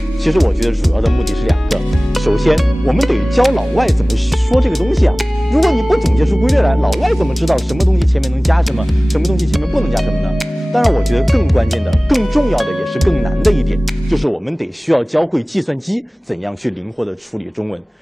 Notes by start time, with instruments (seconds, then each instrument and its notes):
Already playing: 808-style bass E1, tine electric piano G#3 B3 C#4 D#4 E4, clean electric guitar C#5
0.40 808-style bass E1, kick, closed hi-hat
0.62 closed hi-hat
0.84 808-style bass E1, kick, closed hi-hat
1.06 steel-string acoustic guitar C#4 F#4, kick
1.27 closed hi-hat
1.49 808-style bass E1, steel-string acoustic guitar D#4 G#4, kick
1.70 tine electric piano D3 G#3 B3 C#4 F#4, steel-string acoustic guitar F#4 B4, finger snap, closed hi-hat
1.93 808-style bass E1, steel-string acoustic guitar G#4 C#5, kick
2.15 clean electric guitar B4, closed hi-hat
2.55 808-style bass A1, tine electric piano E3 A3 B3, clean electric guitar C#5, kick, closed hi-hat
2.60 tine electric piano C#4 F#4
3.01 clean electric guitar C#5, closed hi-hat
3.44 finger snap, closed hi-hat
3.88 808-style bass A1, closed hi-hat
4.10 closed hi-hat
4.32 808-style bass A1, clean electric guitar A4, kick, closed hi-hat
4.53 kick
4.75 closed hi-hat
4.97 808-style bass A1, kick
5.19 clean electric guitar G#4, finger snap, closed hi-hat
5.40 808-style bass B1
5.63 clean electric guitar A4, closed hi-hat
5.73 808-style bass A1
6.03 808-style bass B1, tine electric piano E3 A3 B3, kick, closed hi-hat
6.08 tine electric piano C#4 F#4
6.49 808-style bass B1, closed hi-hat
6.92 finger snap, closed hi-hat
7.36 closed hi-hat
7.48 closed hi-hat
7.58 closed hi-hat
7.69 closed hi-hat
7.80 808-style bass B1, kick, closed hi-hat
8.02 kick
8.23 closed hi-hat
8.45 808-style bass B1, kick, closed hi-hat
8.66 tine electric piano D#3 G#3 A3 C#4 F#4, finger snap, closed hi-hat
8.89 808-style bass B1, kick
9.10 closed hi-hat
9.25 closed hi-hat
9.39 closed hi-hat
9.51 808-style bass E1, tine electric piano D#3 G#3 B3, kick, closed hi-hat
9.56 tine electric piano C#4 F#4, clean electric guitar C#5
9.97 clean electric guitar D#5, closed hi-hat
10.40 finger snap, closed hi-hat
10.84 808-style bass G#1, clean electric guitar E5, closed hi-hat
11.06 closed hi-hat
11.28 808-style bass E2, clean electric guitar C#5, kick, closed hi-hat
11.49 kick
11.71 clean electric guitar D#5, closed hi-hat
11.93 808-style bass E1, kick
12.14 clean electric guitar B4, finger snap, closed hi-hat
12.58 clean electric guitar C#5, closed hi-hat
12.99 808-style bass E1, tine electric piano D#3 G#3 B3, kick, closed hi-hat
13.04 tine electric piano C#4 F#4
13.45 808-style bass E1, closed hi-hat
13.88 finger snap, closed hi-hat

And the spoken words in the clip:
其实我觉得主要的目的是两个。首先，我们得教老外怎么说这个东西啊。如果你不总结出规律来，老外怎么知道什么东西前面能加什么，什么东西前面不能加什么呢？当然，我觉得更关键的、更重要的，也是更难的一点，就是我们得需要教会计算机怎样去灵活的处理中文。